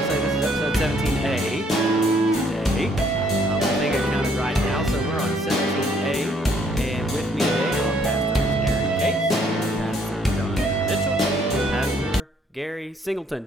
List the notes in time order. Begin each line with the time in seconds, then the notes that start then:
Already playing: A2 A3 C#4 C#5
0.10 C#2 E4, closed hi-hat
0.42 B3 B4, closed hi-hat
0.57 A1
0.74 C#2 A2 A4, kick, closed hi-hat
1.06 C#4, kick, closed hi-hat
1.23 F#2
1.37 A3, closed hi-hat
1.42 A4
1.70 A2 C#4, snare, closed hi-hat
1.75 E4
2.02 E4, closed hi-hat
2.34 A1 B3, closed hi-hat
2.65 G1 G2, kick, closed hi-hat
2.97 B3 E5, kick, closed hi-hat
3.15 G1
3.29 G3, closed hi-hat
3.60 G1 B3 D5, snare, closed hi-hat
3.90 C#2 G4 B4, closed hi-hat
4.21 A4, closed hi-hat
4.26 D4
4.40 G1
4.52 B1 G2 G4, kick, closed hi-hat
4.88 B3, kick, closed hi-hat
5.04 E2
5.19 G3, closed hi-hat
5.50 G2 B3, snare, closed hi-hat
5.82 G4, closed hi-hat
6.14 E2 D4, closed hi-hat
6.45 A1 A2, kick, closed hi-hat
6.77 B3, kick, closed hi-hat
6.93 A1
7.09 E3, closed hi-hat
7.40 A1 B3 B4, snare, closed hi-hat
7.72 C#2 A4 C#5, closed hi-hat
8.03 C#4 E5, closed hi-hat
8.21 A1
8.35 C#2 A2 E5, kick, closed hi-hat
8.67 B3, kick, closed hi-hat
8.84 F#2
8.99 E3, closed hi-hat
9.30 A2 B3, snare, closed hi-hat
9.62 A4, closed hi-hat
9.93 A1 C#4, closed hi-hat
10.25 G1 G2, kick, closed hi-hat
10.56 B3 E5, kick, closed hi-hat
10.72 G1
10.88 G3, closed hi-hat
11.19 G1 B3, snare, closed hi-hat
11.24 D5
11.50 C#2 G4, closed hi-hat
11.56 B4
11.83 D4, closed hi-hat
11.87 A4
11.99 G1
12.14 B1 G2, kick, closed hi-hat